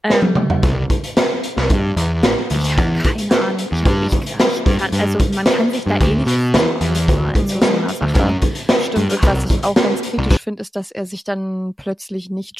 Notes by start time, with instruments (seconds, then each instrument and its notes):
0.10 snare
0.22 high tom
0.35 mid tom
0.50 floor tom
0.63 picked electric bass C2, kick, closed hi-hat
0.90 kick, closed hi-hat
1.04 closed hi-hat
1.17 snare, closed hi-hat
1.43 closed hi-hat
1.57 picked electric bass C2, snare
1.70 picked electric bass G2, kick, closed hi-hat
1.96 picked electric bass E2, closed hi-hat
2.23 picked electric bass A1, snare, closed hi-hat
2.50 picked electric bass D2, closed hi-hat
2.64 closed hi-hat
2.78 picked electric bass E2, kick, closed hi-hat
3.04 kick, closed hi-hat
3.18 closed hi-hat
3.31 snare, closed hi-hat
3.58 closed hi-hat
3.72 picked electric bass E2
3.85 picked electric bass G2, kick, closed hi-hat
4.12 kick, closed hi-hat
4.26 closed hi-hat
4.39 snare, closed hi-hat
4.66 picked electric bass G2, kick, closed hi-hat
4.79 closed hi-hat
4.92 picked electric bass G2, closed hi-hat
5.20 kick, closed hi-hat
5.33 closed hi-hat
5.46 snare, closed hi-hat
5.73 closed hi-hat
5.86 picked electric bass G2
6.01 picked electric bass D2, kick, closed hi-hat
6.26 picked electric bass B2, closed hi-hat
6.54 picked electric bass E2, snare, closed hi-hat
6.81 picked electric bass E2, closed hi-hat
6.95 closed hi-hat
7.08 picked electric bass D2, kick, closed hi-hat
7.35 kick, closed hi-hat
7.49 closed hi-hat
7.61 snare, closed hi-hat
7.88 closed hi-hat
8.02 picked electric bass D2
8.15 picked electric bass F#2, kick, closed hi-hat
8.42 kick, closed hi-hat
8.55 closed hi-hat
8.69 snare, closed hi-hat
8.96 picked electric bass G2, closed hi-hat
9.10 closed hi-hat
9.22 picked electric bass C2, kick, closed hi-hat
9.50 kick, closed hi-hat
9.63 closed hi-hat
9.76 snare, closed hi-hat
10.03 closed hi-hat
10.18 picked electric bass C2
10.30 picked electric bass G2, kick, closed hi-hat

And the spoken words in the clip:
Ähm, ich habe keine Ahnung. Ich habe, ich, ich kann, also man kann sich da eh nichts zu ausmalen zu Nee. so einer Sache. Das stimmt. Und was ich Aber- auch ganz kritisch finde, ist, dass er sich dann plötzlich nicht